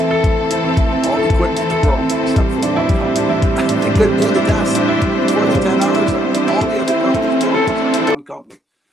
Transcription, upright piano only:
Already playing: A3 C4 E4 A4
0.11 A4
0.24 A3
0.37 C4
0.51 E4
0.64 C4
0.77 A3
0.91 C4
1.04 E4
1.17 A4
1.30 A3
1.44 C4
1.57 E4
1.70 A4
1.83 A3
1.97 C4
2.10 E4
2.23 C4
2.36 G3
2.50 C4
2.63 D4
2.76 E4
2.90 G3
3.03 C4
3.16 D4
3.29 E4
3.42 G3
3.56 C4
3.69 D4
3.82 C4
3.95 G3
4.09 C4
4.22 D4
4.35 E4
4.49 G3
4.62 C4
4.75 D4
4.88 E4
5.02 G3
5.15 C4
5.28 D4
5.42 C4
5.55 G3
5.68 C4
5.81 D4
5.95 E4
6.08 G3
6.21 C4
6.35 D4
6.48 E4
6.61 A3
6.75 C4
6.88 E4
7.01 C4
7.15 A3
7.28 C4
7.41 E4
7.54 A4
7.68 A3
7.81 C4
7.94 E4
8.07 A4

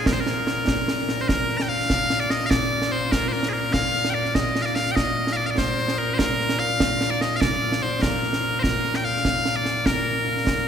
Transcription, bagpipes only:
Already playing: A#2
0.07 A#4
0.13 C5
0.21 A#4
1.21 C5
1.28 A#4
1.57 A#5
1.62 G5
1.69 F5
2.20 D5
2.30 D#5
2.46 D5 F5
2.92 C5
3.12 A#4
3.28 C5
3.33 A#4
3.49 G#4 A#4
3.73 F5
4.10 G5
4.14 D5
4.35 D#5
4.62 D5 F5
4.75 F5
4.92 G5
4.96 D#5
5.33 D5 F5
5.46 F5
5.51 D5
5.58 C5
5.98 A#4
6.14 C5
6.19 A#4
6.59 F5
7.10 D5
7.21 D#5
7.36 F5
7.41 D5
7.82 C5
8.02 A#4
8.60 A#4 C5
8.96 G5
9.05 F5
9.56 D5
9.86 A#4

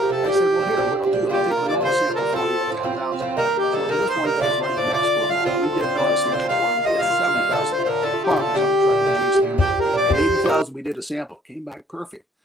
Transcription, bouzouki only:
0.02 F3 A3 G4
0.10 C3 F3 A3 G4
0.25 A#2 F3 D4 G4
0.35 F3 D4 G4
0.52 F3 D4 G4
0.60 A#2 F3 D4 G4
0.77 A#2 F3 D4 G4
0.87 F3 D4 G4
1.05 F3 D4 G4
1.12 A#2 F3 D4 G4
1.29 G2 D3 A#3 F4
1.39 D3 A#3 F4
1.57 D3 A#3 F4
1.65 G2 D3 A#3 F4
1.81 G2 D3 A#3 F4
1.91 D3 A#3 F4
2.08 D3 A#3 F4
2.17 G2 D3 A#3 F4
2.32 A2 F3 C4 F4
2.42 F3 C4 F4
2.61 F3 C4 F4
2.68 A2 F3 C4 F4
2.83 A2 F3 C4 F4
2.92 F3 C4 F4
3.12 F3 C4 F4
3.20 A2 F3 C4 F4
3.37 G2 D#3 A#3 D#4
3.45 D#3 A#3 D#4
3.64 D#3 A#3 D#4
3.72 G2 D#3 A#3 D#4
3.89 G2 D#3 A#3 D#4
3.97 D#3 A#3 D#4
4.16 D#3 A#3 D#4
4.23 G2 D#3 A#3 D#4
4.40 A2 D3 A3 F4
4.51 D3 A3 F4
4.67 D3 A3 F4
4.77 A2 D3 A3 F4
4.92 A2 D3 A3 F4
5.02 D3 A3 F4
5.21 D3 A3 F4
5.29 A2 D3 A3 F4
5.45 A2 D3 C4 F4
5.54 D3 C4 F4
5.73 D3 C4 F4
5.82 A2 D3 C4 F4
5.97 A2 D3 C4 F4
6.08 D3 C4 F4
6.26 D3 C4 F4
6.33 A2 D3 C4 F4
6.49 G2 D#3 A#3 F4
6.60 D#3 A#3 F4
6.76 D#3 A#3 F4
6.85 G2 D#3 A#3 F4
7.00 G2 D#3 A#3 F4
7.10 D#3 A#3 F4
7.28 D#3 A#3 F4
7.34 G2 D#3 A#3 F4
7.51 A2 D3 A3 F4
7.61 D3 A3 F4
7.78 D3 A3 F4
7.86 A2 D3 A3 F4
8.02 A2 D3 A3 F4
8.12 D3 A3 F4
8.30 D3 A3 F4
8.38 A2 D3 A3 F4
8.54 A#2 D3 A3 G4
8.64 D3 A3 G4
8.82 D3 A3 G4
8.90 A#2 D3 A3 G4
9.06 A#2 D3 A3 G4
9.18 D3 A3
9.34 D3 A3 G4
9.42 A#2 D3 A3 G4
9.58 A#2 F3 D4 G4
9.67 F3 D4 G4
9.85 F3 D4 G4
9.92 A#2 F3 D4 G4
10.08 A#2 F3 D4 G4
10.17 F3 D4 G4
10.35 F3 D4 G4
10.43 A#2 F3 D4 G4

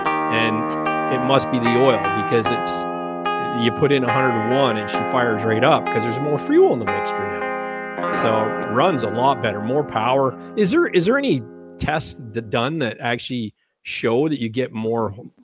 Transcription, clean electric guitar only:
0.06 D#3 G4
0.86 G4
1.65 D#4 G4
2.05 G4
2.45 F2 G#4
3.26 G#4
4.08 G#3 C4 G#4
4.51 C4
4.94 F2 G#4
5.87 G#4
6.87 G#3 C4 G#4
7.41 C4
7.98 F2
8.03 F3
8.08 G#3
8.13 C4
8.18 G#4

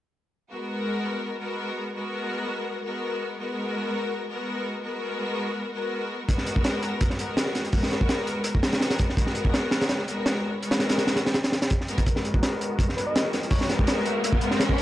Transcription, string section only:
0.51 G#3 B3 F#4 A#4
1.40 G#3 B3 F#4 A#4
1.95 G#3 B3 F#4 A#4
2.85 G#3 B3 F#4 A#4
3.39 G#3 B3 F#4 A#4
4.29 G#3 B3 F#4 A#4
4.83 G#3 B3 F#4 A#4
5.74 G#3 B3 F#4 A#4
6.28 G#3 B3 F#4 A#4
7.19 G#3 B3 F#4 A#4
7.73 G#3 B3 F#4 A#4
8.63 G#3 B3 F#4 A#4
9.18 G#3 B3 F#4 A#4
10.08 G#3 B3 F#4 A#4
10.63 G#3 B3 F#4 A#4
11.89 G#3 B3 F#4 A#4
12.07 G#3 B3 F#4 A#4
12.97 G#3 B3 F#4 A#4
13.52 G#3 B3 F#4 A#4
14.42 G#3 B3 F#4 A#4

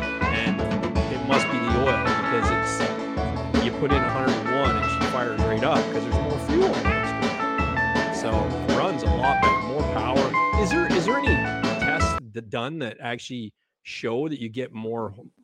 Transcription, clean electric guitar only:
0.02 B4
0.21 C#5
1.31 E4 C#5
1.49 E4 C#5
1.67 G4 B4
1.86 G4 B4
2.05 C#4 A4
2.23 C#4 A4
2.42 A4
3.89 A4
4.08 G4
4.46 A4
4.65 E5
4.82 E5
6.85 A4
7.03 G4
7.39 A4
7.58 E5
7.77 A5
9.23 G5
9.42 C6
10.34 C6
10.71 G#5
11.08 B5
11.26 A5
11.44 F#5
11.62 E5
11.82 F#5
12.00 E5

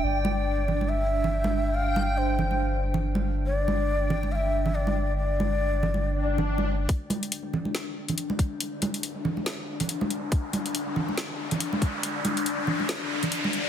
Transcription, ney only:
0.04 D5
0.89 E5
1.74 F5
2.17 C5
3.46 D5
4.32 E5 F5
4.75 D5
5.17 D5

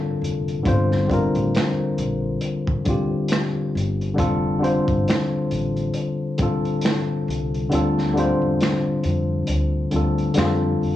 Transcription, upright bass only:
0.22 F1
0.66 G1
1.36 A1
1.98 A#1
3.75 G1
4.19 F1
4.89 G1
5.52 A1
7.28 C2
7.72 D2
8.42 E2
9.04 F2
9.49 D2
9.93 D2
10.37 F2
10.82 F1

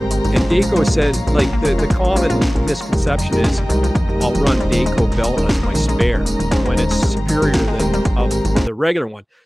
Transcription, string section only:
Already playing: G#3 C5 G5 A#5
0.62 C#5 F5
2.92 D#5 G5 A#5
4.72 C#4
7.02 G#3 C5 G5

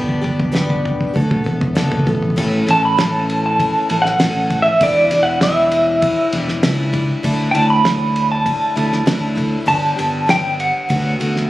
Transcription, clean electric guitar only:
2.71 A5
2.85 B5
3.01 A5
3.46 A5
4.02 F#5
4.62 E5
4.83 D5
5.23 F#5
5.43 E5
7.51 G5 A5
7.70 B5
8.32 A5
9.68 A5
10.30 G5
10.60 F#5

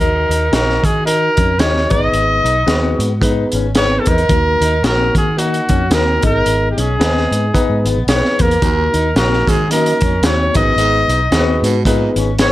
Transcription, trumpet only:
Already playing: A#4
0.55 A#4
0.85 G#4
1.06 A#4
1.59 C#5
1.90 D#5
3.77 C#5
3.99 A4
4.08 A#4
4.85 A#4
5.18 G#4
5.38 F#4
5.93 A#4
6.26 A#4
6.71 G4
6.80 G#4
8.09 C#5
8.41 A#4
9.18 A#4
9.49 G#4
9.72 A#4
10.25 C#5
10.56 D#5
12.41 C#5

